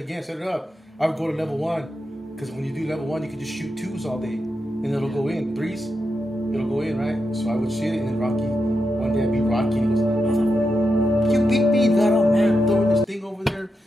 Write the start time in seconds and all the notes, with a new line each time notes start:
0.43 D2 A2 A3 A4
1.25 D4
1.77 F4
4.96 D5